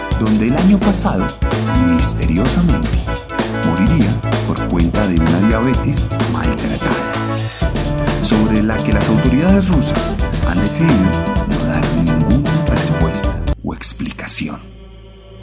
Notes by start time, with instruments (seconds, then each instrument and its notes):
0.11 analog synth bass A1, horn section C#4 E4 A4 B4, kick, closed hi-hat
0.25 snare
0.35 closed hi-hat
0.49 analog synth bass A1, horn section C#4 E4 A4 E5, closed hi-hat
0.58 snare, clap, closed hi-hat
0.72 closed hi-hat
0.81 analog synth bass A1, horn section C#4 E4 A4 B4, snare, closed hi-hat
0.95 closed hi-hat
1.06 closed hi-hat
1.19 analog synth bass A1, horn section C#4 E4 A4 B4
1.29 closed hi-hat
1.42 analog synth bass A2, horn section C#4 E4 A4 B4, kick, closed hi-hat
1.52 analog synth bass A2, snare, clap, closed hi-hat
1.66 horn section C#4 E4 A4 B4, closed hi-hat
1.75 kick, closed hi-hat
1.89 closed hi-hat
1.99 analog synth bass A1, horn section C#4 E4 A4 B4, kick, closed hi-hat
2.22 kick, closed hi-hat
2.36 analog synth bass A1, horn section C#4 E4 A4 E5, closed hi-hat
2.46 snare, clap, closed hi-hat
2.60 closed hi-hat
2.69 analog synth bass A1, horn section C#4 E4 A4 B4, kick, closed hi-hat
2.82 snare, closed hi-hat
2.92 kick, closed hi-hat, open hi-hat
3.06 analog synth bass A1, horn section C#4 E4 A4 B4
3.16 closed hi-hat
3.29 analog synth bass A2, horn section C#4 E4 A4 B4, closed hi-hat
3.39 analog synth bass A2, snare, clap, closed hi-hat
3.53 horn section C#4 E4 A4 B4
3.63 closed hi-hat
3.77 closed hi-hat
3.86 analog synth bass A1, horn section C#4 E4 A4 B4, kick, closed hi-hat
4.00 snare
4.10 closed hi-hat
4.23 analog synth bass A1, horn section C#4 E4 A4 E5, closed hi-hat
4.33 snare, clap, closed hi-hat
4.47 closed hi-hat
4.56 analog synth bass A1, horn section C#4 E4 A4 B4, closed hi-hat
4.70 closed hi-hat
4.80 kick, closed hi-hat
4.94 analog synth bass A1, horn section C#4 E4 A4 B4, snare
5.03 closed hi-hat
5.17 analog synth bass A2, horn section C#4 E4 A4 B4, kick, closed hi-hat
5.27 analog synth bass A2, snare, clap, closed hi-hat
5.40 horn section C#4 E4 A4 B4, closed hi-hat
5.50 kick, closed hi-hat
5.64 closed hi-hat
5.73 analog synth bass A1, horn section C#4 E4 A4 B4, kick, closed hi-hat
5.97 kick, closed hi-hat
6.11 analog synth bass A1, horn section C#4 E4 A4 E5, closed hi-hat
6.20 snare, clap, closed hi-hat
6.34 closed hi-hat
6.44 analog synth bass A1, horn section C#4 E4 A4 B4, kick, closed hi-hat
6.58 snare, closed hi-hat
6.68 closed hi-hat, open hi-hat, reverse cymbal
6.81 analog synth bass A1, horn section C#4 E4 A4 B4
6.91 horn section C#4 E4 A4 B4, snare, closed hi-hat
7.04 analog synth bass A2, closed hi-hat
7.14 analog synth bass A2, clap, closed hi-hat
7.28 horn section C#4 E4 A4 C#5
7.38 closed hi-hat
7.51 closed hi-hat
7.61 analog synth bass E1, transistor combo organ E3, horn section D4 E4 G4 B4, kick, closed hi-hat
7.75 transistor combo organ D3, snare
7.85 transistor combo organ D3, closed hi-hat
7.98 analog synth bass E1, horn section D4 E4 G4 D5, closed hi-hat
8.08 snare, clap, closed hi-hat
8.22 transistor combo organ E3, closed hi-hat, high conga
8.31 analog synth bass E1, transistor combo organ D3, horn section D4 E4 G4 B4, snare, closed hi-hat
8.45 transistor combo organ A3, closed hi-hat, low conga
8.55 transistor combo organ D4, closed hi-hat
8.69 analog synth bass E1, horn section D4 E4 G4 B4
8.78 transistor combo organ D3, closed hi-hat, high conga
8.92 analog synth bass E2, horn section D4 E4 G4 B4, kick, closed hi-hat
9.02 analog synth bass E2, snare, clap, closed hi-hat
9.15 horn section D4 E4 G4 B4, closed hi-hat, low conga
9.25 kick, closed hi-hat
9.38 closed hi-hat, high conga
9.49 analog synth bass E1, transistor combo organ D4, horn section D4 E4 G4 B4, kick, closed hi-hat
9.72 transistor combo organ D3, kick, closed hi-hat
9.86 analog synth bass E1, horn section D4 E4 G4 D5, closed hi-hat
9.96 transistor combo organ E4, snare, clap, closed hi-hat
10.09 transistor combo organ G3, closed hi-hat, high conga
10.19 analog synth bass E1, horn section D4 E4 G4 B4, kick, closed hi-hat
10.32 snare, closed hi-hat, low conga
10.43 transistor combo organ D4, kick, closed hi-hat, open hi-hat
10.56 analog synth bass E1, transistor combo organ D3, horn section D4 E4 G4 B4
10.66 closed hi-hat, high conga
10.80 analog synth bass E2, horn section D4 E4 G4 B4, closed hi-hat
10.89 analog synth bass E2, transistor combo organ E4, snare, clap, closed hi-hat
11.03 horn section D4 E4 G4 B4, low conga
11.13 transistor combo organ E3, closed hi-hat
11.26 transistor combo organ B3, closed hi-hat, high conga
11.36 analog synth bass E1, transistor combo organ E3, horn section D4 E4 G4 B4, kick, closed hi-hat
11.50 transistor combo organ D3, snare
11.60 transistor combo organ D3, closed hi-hat
11.74 analog synth bass E1, horn section D4 E4 G4 D5, closed hi-hat
11.83 snare, clap, closed hi-hat
11.97 transistor combo organ E3, closed hi-hat, high conga
12.07 analog synth bass E1, transistor combo organ D3, horn section D4 E4 G4 B4, closed hi-hat
12.20 transistor combo organ A3, closed hi-hat, low conga
12.30 transistor combo organ D4, kick, closed hi-hat
12.44 analog synth bass E1, horn section D4 E4 G4 B4, snare
12.53 transistor combo organ D3, closed hi-hat, high conga
12.67 analog synth bass E2, horn section D4 E4 G4 B4, kick, closed hi-hat
12.77 analog synth bass E2, snare, clap, closed hi-hat
12.90 horn section D4 E4 G4 B4, closed hi-hat, low conga
13.01 kick, closed hi-hat
13.14 closed hi-hat, high conga
13.23 analog synth bass E1, transistor combo organ D4, horn section D4 E4 G4 B4, kick, closed hi-hat
13.47 transistor combo organ D3, kick, closed hi-hat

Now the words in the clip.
donde el año pasado, misteriosamente, moriría por cuenta de una diabetes maltratada sobre la que las autoridades rusas han decidido no dar ninguna respuesta o explicación.